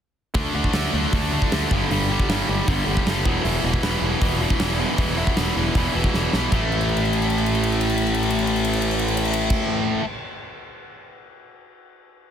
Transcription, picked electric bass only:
0.35 0.47 D2 medium
0.55 0.67 D2 medium
0.73 0.85 D2 medium
0.93 1.05 D2 medium
1.13 1.37 D2 medium
1.52 1.64 D2 medium
1.71 1.83 G1 medium
1.90 2.14 G1 medium
2.29 2.41 G1 medium
2.49 2.61 G1 medium
2.68 2.80 G1 medium
2.87 2.99 G1 medium
3.06 3.25 F#1 medium
3.25 3.37 E1 medium
3.45 3.56 E1 medium
3.64 3.76 E1 medium
3.82 3.94 E1 medium
4.01 4.14 E1 medium
4.22 4.45 E1 medium
4.60 4.84 E1 medium
4.98 5.22 E1 medium
5.38 5.49 E1 medium
5.57 5.68 E1 medium
5.75 5.87 E1 medium
5.95 6.07 E1 medium
6.15 6.26 E1 medium
6.34 6.45 B1 medium
6.52 9.54 A1 medium

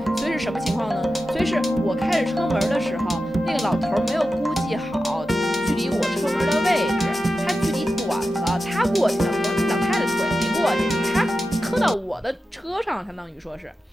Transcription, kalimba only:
0.06 0.12 C6 medium
0.55 0.65 G5 medium
0.80 0.86 C5 medium
0.90 1.03 F5 medium
1.04 1.14 C5 medium
1.15 1.27 C5 medium
1.29 1.38 C5 medium
1.40 1.47 C5 medium
1.53 1.59 C6 medium
2.02 2.11 G5 medium
2.26 2.32 C5 medium
2.37 2.49 F5 medium
2.51 2.60 C5 medium
2.62 2.74 C5 medium
2.75 2.85 C5 medium
2.86 2.93 C5 medium
2.99 3.05 C6 medium
3.48 3.58 G5 medium
3.72 3.78 C5 medium
3.83 3.95 F5 medium
3.97 4.07 C5 medium
4.08 4.20 C5 medium
4.21 4.31 C5 medium
4.32 4.39 C5 medium
4.45 4.51 C6 medium
4.56 4.69 G5 medium
4.94 5.00 D5 medium
5.05 5.17 D5 medium
5.30 5.37 G4 medium
5.43 5.49 G5 medium
5.92 6.02 D5 medium
6.16 6.22 G4 medium
6.27 6.39 C5 medium
6.40 6.50 G4 medium
6.52 6.64 G4 medium
6.65 6.75 G4 medium
6.76 6.83 G4 medium
6.89 6.95 G5 medium
7.38 7.48 D5 medium
7.62 7.68 G4 medium
7.73 7.86 C5 medium
7.87 7.97 G4 medium
7.98 8.10 G4 medium
8.11 8.21 G4 loud
8.22 8.29 G4 medium
8.36 8.42 G5 medium
8.84 8.94 D5 medium
9.09 9.15 G4 medium
9.20 9.32 C5 medium
9.33 9.43 G4 medium
9.44 9.56 G4 medium
9.57 9.67 G4 loud
9.68 9.76 G4 medium
9.82 9.88 G5 medium
10.31 10.41 D5 medium
10.55 10.61 G4 medium
10.66 10.78 C5 medium
10.80 10.89 G4 medium
10.90 11.02 G4 medium
11.04 11.14 G4 medium
11.15 11.22 G4 medium
11.28 11.34 G5 medium
11.77 11.87 D5 medium

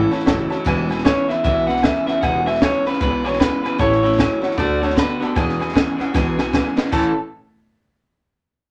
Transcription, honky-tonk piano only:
0.11 0.21 C#5 medium
0.11 0.21 E5 medium
0.11 0.21 A5 medium
0.26 0.41 C#5 loud
0.26 0.41 E5 loud
0.26 0.42 A5 loud
0.49 0.59 C#5 medium
0.49 0.60 E5 medium
0.49 0.60 A5 loud
0.66 0.81 B4 loud
0.66 0.81 E5 loud
0.66 0.81 G#5 loud
0.89 0.99 B4 medium
0.89 0.99 E5 medium
0.89 1.00 G#5 medium
1.05 1.20 B4 loud
1.05 1.20 E5 loud
1.05 1.20 G#5 loud
1.29 1.38 B4 medium
1.29 1.38 E5 medium
1.29 1.39 B5 medium
1.44 1.59 B4 medium
1.44 1.59 E5 medium
1.44 1.59 F#5 medium
1.67 1.77 B4 medium
1.67 1.77 E5 medium
1.67 1.77 B5 medium
1.82 1.97 B4 loud
1.82 1.97 E5 medium
1.82 1.98 G#5 loud
2.06 2.16 B4 medium
2.06 2.16 E5 medium
2.06 2.17 F#5 medium
2.23 2.37 B4 loud
2.23 2.37 E5 medium
2.23 2.37 G#5 loud
2.46 2.56 B4 medium
2.46 2.56 E5 medium
2.46 2.56 G#5 medium
2.62 2.76 B4 loud
2.62 2.77 E5 medium
2.62 2.77 G#5 loud
2.86 2.95 B4 medium
2.86 2.95 E5 medium
2.86 2.96 B5 medium
3.01 3.16 B4 medium
3.01 3.16 E5 medium
3.01 3.16 B5 medium
3.25 3.34 B4 medium
3.25 3.34 E5 medium
3.25 3.35 G#5 medium
3.40 3.55 B4 medium
3.40 3.55 E5 medium
3.40 3.55 B5 loud
3.64 3.73 B4 medium
3.64 3.74 E5 medium
3.64 3.74 G#5 medium
3.79 3.93 C#5 loud
3.79 3.94 E5 medium
3.79 3.94 A5 loud
4.03 4.12 C#5 medium
4.03 4.13 E5 medium
4.03 4.13 B5 medium
4.19 4.33 C#5 loud
4.19 4.33 E5 medium
4.19 4.33 G#5 loud
4.42 4.51 C#5 medium
4.42 4.52 E5 medium
4.42 4.52 F#5 loud
4.58 4.72 D5 medium
4.58 4.73 F#5 medium
4.58 4.73 A5 medium
4.82 4.91 D5 medium
4.82 4.91 F#5 medium
4.82 4.91 A5 medium
4.97 5.11 D5 loud
4.97 5.11 F#5 medium
4.97 5.12 A5 loud
5.21 5.30 D5 medium
5.21 5.30 F#5 medium
5.21 5.30 B5 medium
5.35 5.50 B4 loud
5.35 5.50 E5 medium
5.35 5.50 G#5 loud
5.61 5.69 B4 medium
5.61 5.69 E5 medium
5.61 5.69 G#5 medium
5.75 5.89 B4 medium
5.75 5.89 E5 medium
5.75 5.90 G#5 loud
5.99 6.08 B4 medium
5.99 6.08 E5 medium
5.99 6.09 F#5 loud
6.14 6.28 B4 medium
6.14 6.28 E5 medium
6.14 6.29 G#5 loud
6.39 6.47 B4 medium
6.39 6.48 E5 medium
6.39 6.48 G#5 medium
6.54 6.68 B4 loud
6.54 6.68 E5 loud
6.54 6.68 G#5 loud
6.77 6.86 B4 medium
6.77 6.86 E5 medium
6.77 6.86 B5 medium
6.92 7.14 C#5 medium
6.92 7.14 E5 medium
6.92 7.14 A5 loud

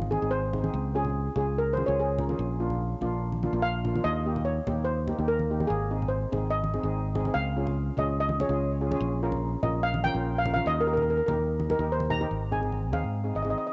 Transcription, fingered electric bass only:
0.00 0.15 G#1 medium
0.22 0.67 G#1 medium
0.74 1.28 C#2 loud
1.36 1.81 C#2 medium
1.88 2.33 C#2 medium
2.39 2.93 A#1 loud
3.01 3.46 A#1 medium
3.53 3.98 A#1 loud
4.05 4.59 D#2 loud
4.67 5.12 D#2 medium
5.19 5.64 D#2 medium
5.70 6.24 G#1 loud
6.32 6.77 G#1 medium
6.83 7.29 G#1 loud
7.35 7.89 C#2 loud
7.97 8.42 C#2 medium
8.49 8.94 C#2 loud
9.01 9.55 A#1 loud
9.63 10.08 A#1 loud
10.15 10.60 A#1 loud
10.66 11.20 D#2 loud
11.29 11.73 D#2 medium
11.79 12.24 D#2 loud
12.31 12.93 G#1 loud
12.93 13.02 D#2 medium
13.04 13.31 G#2 medium
13.35 13.53 G#1 medium

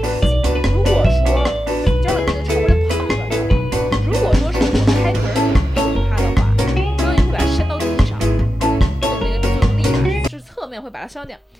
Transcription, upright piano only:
0.03 0.18 D4 medium
0.03 0.18 F#4 medium
0.03 0.18 B4 loud
0.44 0.58 D4 medium
0.44 0.59 F#4 medium
0.44 0.59 B4 loud
0.84 0.99 D4 medium
0.84 1.00 F#4 medium
0.84 1.00 B4 medium
1.04 1.08 F#4 soft
1.04 1.08 B4 soft
1.25 1.40 D4 medium
1.25 1.40 F#4 medium
1.25 1.41 B4 loud
1.66 1.81 D4 medium
1.66 1.81 F#4 medium
1.66 1.82 B4 loud
2.08 2.22 E4 loud
2.08 2.23 G#4 medium
2.08 2.23 B4 loud
2.49 2.63 E4 medium
2.49 2.64 G#4 medium
2.49 2.64 B4 medium
2.69 2.73 G#4 soft
2.69 2.73 B4 soft
2.90 3.04 E4 medium
2.90 3.05 G#4 medium
2.90 3.05 B4 medium
3.31 3.45 E4 medium
3.31 3.46 G#4 medium
3.31 3.46 B4 loud
3.72 3.86 D4 medium
3.72 3.87 F#4 medium
3.72 3.87 B4 loud
4.13 4.27 D4 medium
4.13 4.28 F#4 medium
4.13 4.28 B4 medium
4.33 4.37 F#4 soft
4.33 4.37 B4 soft
4.54 4.68 D4 medium
4.54 4.68 F#4 medium
4.54 4.69 B4 loud
4.94 5.08 D4 medium
4.94 5.09 F#4 medium
4.94 5.09 B4 loud
5.35 5.50 C#4 loud
5.35 5.50 E4 medium
5.35 5.50 A4 loud
5.76 5.90 C#4 medium
5.76 5.91 E4 medium
5.76 5.91 A4 loud
5.96 6.00 F#4 soft
5.96 6.00 A#4 soft
6.17 6.31 C#4 medium
6.17 6.32 F#4 medium
6.17 6.32 A#4 medium
6.58 6.72 C#4 medium
6.58 6.72 F#4 medium
6.58 6.73 A#4 loud
6.99 7.13 C#4 loud
6.99 7.13 E4 medium
6.99 7.14 G#4 loud
7.39 7.53 C#4 medium
7.39 7.54 E4 medium
7.39 7.54 G#4 loud
7.59 7.63 E4 soft
7.59 7.63 G#4 soft
7.80 7.95 B3 medium
7.80 7.95 E4 medium
7.80 7.95 G#4 medium
8.20 8.35 B3 medium
8.20 8.36 E4 medium
8.20 8.36 G#4 loud
8.61 8.76 C#4 medium
8.61 8.76 E4 loud
8.61 8.77 A4 loud
9.02 9.17 C#4 medium
9.02 9.17 E4 medium
9.02 9.17 A4 loud
9.21 9.26 F#4 soft
9.21 9.26 A#4 soft
9.42 9.58 C#4 medium
9.42 9.58 F#4 medium
9.42 9.58 A#4 medium
9.84 9.99 C#4 medium
9.84 9.99 F#4 medium
9.84 9.99 A#4 loud
10.24 10.28 C#4 loud

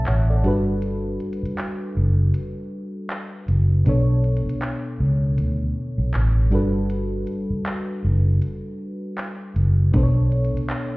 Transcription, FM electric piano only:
0.00 0.40 B2 medium
0.00 0.40 B3 medium
0.00 0.41 D4 medium
0.00 0.47 E5 medium
0.00 0.46 A5 medium
0.07 0.28 C#5 medium
0.07 0.28 F#5 medium
0.29 0.45 A4 medium
0.29 0.65 D5 medium
0.43 3.44 G3 medium
0.43 3.44 D4 medium
0.43 3.45 F#4 medium
0.43 3.45 A4 medium
0.43 3.46 B4 medium
3.85 6.47 B2 medium
3.85 6.48 B3 medium
3.85 6.48 D4 medium
3.85 6.49 A4 medium
3.89 6.50 C#5 medium
6.51 9.51 G3 medium
6.51 9.52 D4 medium
6.51 9.52 F#4 medium
6.51 9.53 A4 medium
6.51 9.53 B4 medium
9.92 10.97 B2 medium
9.92 10.97 B3 medium
9.92 10.97 D4 medium
9.92 10.97 A4 medium
9.97 10.03 C5 medium
10.03 10.97 C#5 medium

